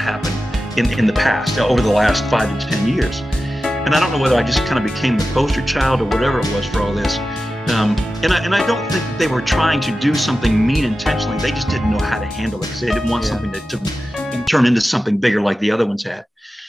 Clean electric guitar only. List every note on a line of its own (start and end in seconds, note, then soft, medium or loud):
0.07 0.53 G#3 soft
0.07 0.53 C4 medium
0.07 0.53 D#4 medium
0.07 0.54 G#4 medium
0.53 1.00 G#2 medium
0.53 1.00 D#3 loud
0.53 1.00 G#3 medium
0.53 1.00 C4 medium
0.53 0.99 D#4 medium
0.53 0.98 G#4 medium
0.99 1.77 G#3 soft
0.99 1.77 C4 medium
0.99 1.78 D#4 medium
0.99 1.80 G#4 medium
1.77 2.07 G#3 medium
1.77 2.08 C4 medium
1.77 2.09 D#4 medium
1.77 2.09 G#4 medium
2.08 2.55 G#3 medium
2.08 2.55 C#4 medium
2.08 2.55 E4 medium
2.08 2.53 G#4 medium
2.54 3.01 C#4 soft
2.54 3.02 E4 medium
2.54 3.01 G#4 medium
3.01 3.48 C#3 medium
3.01 3.49 G#3 medium
3.01 3.49 C#4 medium
3.01 3.48 E4 loud
3.01 3.46 G#4 loud
3.47 4.25 C#4 soft
3.47 4.26 E4 medium
3.47 4.25 G#4 medium
4.25 4.56 G#3 medium
4.25 4.56 C#4 medium
4.25 4.57 E4 medium
4.25 4.58 G#4 medium
4.56 5.03 F#3 medium
4.56 5.03 C#4 medium
4.56 5.03 E4 medium
4.56 5.01 A4 medium
5.02 5.49 C#4 soft
5.02 5.49 E4 medium
5.02 5.49 A4 medium
5.49 5.96 F#3 medium
5.49 5.96 C#4 medium
5.49 5.95 E4 medium
5.49 5.94 A4 loud
5.95 6.74 C#4 medium
5.95 6.74 E4 medium
5.95 6.75 A4 medium
6.73 7.04 F#3 medium
6.73 7.04 C#4 medium
6.73 7.05 E4 medium
6.73 7.06 A4 medium
7.04 7.51 A3 medium
7.04 7.51 C#4 medium
7.04 7.51 E4 medium
7.04 7.49 A4 medium
7.51 7.97 A3 medium
7.51 7.97 C#4 medium
7.51 7.97 E4 medium
7.51 7.97 A4 medium
7.97 8.44 A2 medium
7.97 8.44 E3 medium
7.97 8.44 A3 loud
7.97 8.44 C#4 loud
7.97 8.43 E4 medium
7.97 8.42 A4 medium
8.43 9.20 A3 medium
8.43 9.21 C#4 soft
8.43 9.21 E4 medium
8.43 9.21 A4 medium
9.21 9.51 A3 medium
9.21 9.52 C#4 medium
9.21 9.53 E4 medium
9.21 9.53 A4 medium
9.52 9.98 G#3 medium
9.52 9.98 C4 medium
9.52 9.97 D#4 medium
9.52 9.96 G#4 medium
9.97 10.44 G#3 medium
9.97 10.44 C4 soft
9.97 10.45 D#4 soft
9.97 10.44 G#4 medium
10.44 10.91 G#2 medium
10.44 10.91 D#3 medium
10.44 10.92 G#3 medium
10.44 10.92 C4 medium
10.44 10.91 D#4 medium
10.44 10.90 G#4 loud
10.91 11.68 G#3 soft
10.91 11.68 C4 medium
10.91 11.70 D#4 medium
10.91 11.71 G#4 medium
11.68 11.99 G#3 medium
11.68 12.00 C4 medium
11.68 12.01 D#4 medium
11.68 12.01 G#4 medium